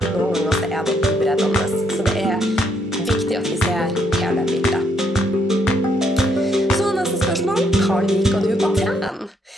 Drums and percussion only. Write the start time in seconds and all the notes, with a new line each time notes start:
0.01 clap, shekere
0.35 shekere
0.52 clap, shekere
0.86 clap, shekere
1.04 clap, shekere
1.38 shekere
1.55 clap, shekere
1.89 clap, shekere
2.07 clap, shekere
2.41 shekere
2.58 clap, shekere
2.93 clap, shekere
3.10 clap, shekere
3.45 shekere
3.62 clap, shekere
3.96 clap, shekere
4.13 clap, shekere
4.48 shekere
4.64 clap, shekere
4.99 clap, shekere
5.16 clap, shekere
5.50 shekere
5.67 clap, shekere
6.01 shekere
6.18 clap, shekere
6.53 shekere
6.70 clap, shekere
7.05 shekere
7.22 clap, shekere
7.56 shekere
7.73 shekere
8.08 shekere
8.25 shekere
8.60 shekere
8.77 shekere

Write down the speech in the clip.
Noen ganger så er det livreddende, så det er viktig at vi ser hele bildet. Så neste spørsmål hva liker du å trene?